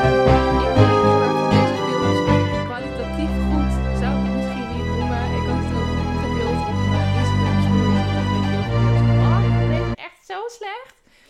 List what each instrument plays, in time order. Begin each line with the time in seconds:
Already playing: trombone section C3 G3, french horn section C4 C5, trumpet section G4, clarinet C5, violin section G5
0.02 double bass section C2, cello section C3, viola section C4, violin section E5
0.26 double bass section C2, cello section C3, viola section C4, trumpet section E4, clarinet G4, violin section G4
0.51 double bass section C2, cello section C3, viola section C4, violin section C5
0.64 trumpet section F4, clarinet A4
0.76 double bass section G#1, cello section G#2, trombone section D#3 G#3, viola section C4, trumpet section D#4, clarinet G#4, violin section G#4 G#5
1.01 double bass section G#1, cello section G#2, viola section C4, violin section C5
1.26 trumpet section D#4, clarinet G4
1.51 double bass section G#1, cello section G#2, viola section C4, violin section G#4
1.64 trumpet section D4, clarinet F4
1.75 trombone section D3 F3, french horn section D4 B4, trumpet section D4, clarinet G4, violin section B5
2.02 double bass section G1, cello section G2, viola section D4, violin section F5
2.28 double bass section G1, cello section G2, viola section D4, violin section B4
2.52 double bass section G1, cello section G2, viola section D4, violin section D5
2.77 double bass section C2, cello section C2, viola section G4, violin section C5 E5
3.02 viola section E4, violin section E5 G5
3.27 viola section G4, violin section C5 E5
3.52 viola section E4, violin section E5 G5
3.77 viola section G4, violin section C5 E5
4.01 viola section E4, violin section E5 G5
4.26 viola section G4, violin section C5 E5
4.51 viola section E4, violin section E5 G5
4.75 double bass section E1, cello section E2, viola section G#4, violin section B4 B5
5.00 viola section E4, violin section G#4 G#5
5.24 viola section G#4, violin section B4 B5
5.50 viola section E4, violin section G#4 G#5
5.74 viola section G#4, violin section B4 B5
5.99 viola section E4, violin section G#4 G#5
6.23 viola section G#4, violin section B4 B5
6.47 viola section E4, violin section G#4 G#5
6.71 double bass section G1, cello section G2, viola section B3, violin section B4 B5
6.95 viola section D4, violin section D5 G5
7.21 viola section B3, violin section B4 B5
7.45 viola section D4, violin section D5 G5
7.69 viola section B3, violin section B4 B5
7.93 viola section D4, violin section D5 G5
8.18 viola section B3, violin section B4 B5
8.44 viola section D4, violin section D5 G5
8.69 double bass section A#1, cello section A#2, viola section F4, violin section A#4 D5
8.95 viola section D4, violin section D5 F5
9.20 viola section F4, violin section A#4 D5
9.45 viola section D4, violin section D5 F5
9.70 viola section F4, violin section A#4 D5